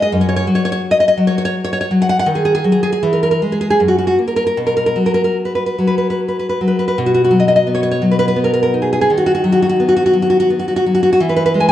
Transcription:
0.02 D#5
0.12 F#2
0.21 C#5
0.29 C#5
0.36 C#5
0.47 F#3
0.55 C#5
0.65 C#5
0.72 C#5
0.91 D#5
1.00 D#5
1.08 D#5
1.17 F#3
1.27 C#5
1.38 C#5
1.45 C#5
1.64 C#5
1.73 C#5
1.81 C#5
1.91 F#3
2.02 F#5
2.09 F#5
2.19 F#5
2.26 D#3
2.35 G#4
2.45 G#4
2.55 G#4
2.64 F#3
2.72 G#4
2.83 G#4
2.92 G#4
3.03 E3
3.13 A#4
3.23 A#4
3.31 A#4
3.42 G#3
3.52 G#4
3.61 G#4
3.70 G#4
3.80 F#2
3.88 F#4
3.98 F#4
4.07 F#4
4.19 A#3
4.28 A#4
4.36 A#4
4.47 A#4
4.57 B2
4.67 A#4
4.77 A#4
4.86 A#4
4.96 F#3
5.06 A#4
5.14 A#4
5.24 A#4
5.45 B4
5.55 B4
5.66 B4
5.78 F#3
5.87 B4
5.98 B4
6.10 B4
6.28 B4
6.39 B4
6.49 B4
6.61 F#3
6.68 B4
6.79 B4
6.88 B4
6.98 B2
7.06 F#4
7.14 F#4
7.24 F#4
7.31 F#3
7.40 D#5
7.48 D#5
7.56 D#5
7.67 B3
7.75 C#5
7.83 C#5
7.91 C#5
8.02 F#3
8.11 B4
8.19 B4
8.28 B4
8.36 B3
8.44 A#4
8.54 A#4
8.63 A#4
8.74 D#4
8.82 G#4
8.93 G#4
9.01 G#4
9.10 D#3
9.17 F#4
9.26 F#4
9.35 F#4
9.44 F#3
9.52 F#4
9.62 F#4
9.69 F#4
9.80 B3
9.89 F#4
9.97 F#4
10.06 F#4
10.13 F#3
10.22 F#4
10.30 F#4
10.40 F#4
10.50 B3
10.59 F#4
10.68 F#4
10.76 F#4
10.86 F#3
10.95 F#4
11.03 F#4
11.13 F#4
11.20 E3
11.29 B4
11.36 B4
11.46 B4
11.54 G#3
11.60 G#5

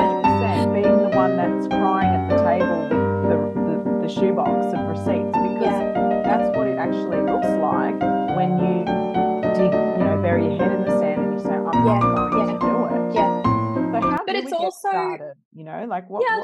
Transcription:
Already playing: F#3 C4 D4 A#5
0.24 G2 A5
0.55 G3 A#3 D4
0.84 G3 A#3 D4 D5
1.12 C3 D#5
1.42 G3 C4 D#4
1.71 G3 C4 D#4 G5
2.01 F#2 F#5
2.30 A3 C4 D4 D5
2.60 A3 C4 D4 C5
2.91 G2 A#4
3.23 G3 A#3 D4
3.55 G3 A#3 D4
3.85 G3 A#3 D4
4.16 G3 A#3 D4
4.46 G3 A#3 D4 F5
4.75 G2 G5
5.06 G3 A#3 D4
5.34 G3 A#3 D4 A5
5.64 G3 A#3 D4 G5
5.80 D#5
5.95 G3 A#3 D4 F5
6.11 D#5
6.24 G3 A#3 D4 F5
6.39 D5
6.54 C3 D#5
6.84 G3 C4 D#4
7.12 G3 C4 D#4 D5
7.28 F5
7.42 G3 C4 D#4 D#5
7.72 G3 C4 D#4
8.01 G3 C4 D#4 F5
8.28 D3 F#5
8.58 F#3 A3 D4
8.87 F#3 A3 D4 G5
9.14 F#3 A3 D4 F#5
9.43 F#3 A3 D4 D#5
9.59 D5
9.72 F#3 A3 D4 D#5
9.95 D#5
10.00 G2 D5
10.31 G3 A#3 D4
10.59 G3 A#3 D4 C5
10.87 G3 A#3 D4 D5
11.16 G3 A#3 D4
11.44 G3 A#3 D4
11.73 A#2 A#5
11.87 C6
12.01 F3 A#3 D4 D6
12.16 D#6
12.32 F3 A#3 D4 D6
12.61 F3 A#3 D4 C6
12.89 F3 A#3 D4
13.16 F3 A#3 D4 A#5
13.44 A2 C6
13.75 F3 C4 D#4
14.02 F3 C4 D#4 D6

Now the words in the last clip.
hundred percent being the one that's crying at the table with the the, the shoebox of receipts because Yeah. that's what it actually looks like when you dig you know bury your head in the sand and you say i'm not going to do it yeah. So how But do it's we get also- started you know like what, yeah, what-